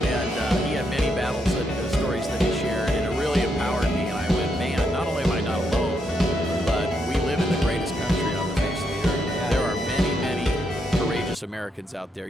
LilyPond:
<<
  \new Staff \with { instrumentName = "Violin" } { \time 4/4 \key cis \phrygian \tempo 4 = 127 e''8 fis''4. e''8 cis''8 b'8 cis''8~ | cis''8 e''2 fis''4. | e''8 fis''4. e''8 cis''8 b'8 cis''8~ | cis''8 e''2 fis''4 g''8~ |
g''8 b''4. cis'''4 b''4 | b''4. g''4 fis''4. | }
  \new Staff \with { instrumentName = "Clean electric guitar" } { \time 4/4 \key cis \phrygian <e' gis'>8. <d' fis'>16 <cis' e'>4 <e' gis'>8 <e' gis'>4 <d' fis'>8 | <e' gis'>8. <d' fis'>16 <cis' e'>4 <e' gis'>8 <e' gis'>4 <gis' b'>8 | <e' gis'>8. <d' fis'>16 <b e'>4 <e' gis'>8 <e' gis'>4 <d' fis'>8 | <e' gis'>8. <d' fis'>16 <b e'>4 <e' gis'>8 <e' gis'>4 <gis' b'>8 |
<e' g'>8. <d' fis'>16 <b e'>4 <e' g'>8 <e' g'>4 <d' fis'>8 | <e' g'>8. <d' fis'>16 <b e'>4 <e' g'>8 <e' g'>4 <g' b'>8 | }
  \new Staff \with { instrumentName = "Steel-string acoustic guitar" } { \clef bass \time 4/4 \key cis \phrygian <cis e gis b e'>8 <e gis b e'>16 <gis b e'>8. <e gis b e'>4. <e gis b e'>8 <e gis b e'>8 | <cis e gis b e'>8 <e gis b e'>16 <gis b e'>8. <e gis b e'>4. <e gis b e'>8 <e gis b e'>8 | <e, b, fis gis b e'>8 <fis gis b e'>16 <fis gis b e'>8. <fis gis b e'>4. <fis gis b e'>8 <fis gis b e'>8 | <e, b, fis gis b e'>8 <fis gis b e'>16 <fis gis b e'>8. <fis gis b e'>4. <fis gis b e'>8 <fis gis b e'>8 |
<g, d e g b e'>8 <e g b e'>16 <e g b e'>8. <e g b e'>4. <e g b e'>8 <e g b e'>8 | <g, d e g b e'>8 <e g b e'>16 <e g b e'>8. <e g b e'>4. <e b e'>8 <e g b e'>8 | }
  \new Staff \with { instrumentName = "Picked electric bass" } { \clef bass \time 4/4 \key cis \phrygian cis,8 r16 cis,16 cis,8 cis,8 cis,8 cis,8 cis,8 cis,8 | cis,8 r16 cis,16 r8 cis,8 cis,8 cis,8 cis,8 cis,8 | e,8 r16 e,16 e,8 e,8 e,8 e,8 e,8 e,8 | e,8 r16 e,16 e,8 e,8 e,8 e,8 e,8 e,8 |
g,,8 r16 g,,16 g,,8 g,,8 g,,8 g,,8 g,,8 g,,8 | g,,8 r16 g,,16 g,,8 g,,8 g,,8 g,,8 g,,8 g,,8 | }
  \new DrumStaff \with { instrumentName = "Drums" } \drummode { \time 4/4 <cymc bd>8 hho8 <hh bd sn>8 hho8 <hh bd>8 hho8 <hh bd sn>8 hho8 | <hh bd>8 hho8 <hh bd sn>8 hho8 <hh bd>8 hho8 <hh bd sn>8 hho8 | <hh bd>8 hho8 <hh bd sn>8 hho8 <hh bd>8 hho8 <hh bd sn>8 hho8 | <hh bd>8 hho8 <hh bd sn>8 hho8 <hh bd>8 hho8 <bd sn>8 sn16 sn16 |
<hh bd>8 hho8 <hh bd sn>8 hho8 <hh bd>8 hho8 <hh bd sn>8 hho8 | <hh bd>8 hho8 <hh bd sn>8 hho8 <hh bd>8 hho8 <hh bd sn>8 hho8 | }
>>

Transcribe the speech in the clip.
and uh, he had many battles that uh, stories that he shared, and it really empowered me. And I went, man, not only am I not alone, Yeah. but we live in the greatest country on the face of the earth. Yeah, there are many, many courageous Americans out there.